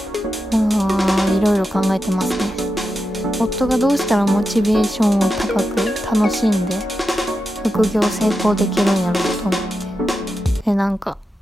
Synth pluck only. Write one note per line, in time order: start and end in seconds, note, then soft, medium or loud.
0.14 0.43 G#4 medium
0.90 1.18 F#4 medium
5.49 5.72 A#4 medium
5.77 5.85 A#4 medium
5.86 5.92 C#5 medium
5.96 6.02 C#5 medium
6.24 6.30 F#5 medium
6.34 6.40 F#5 medium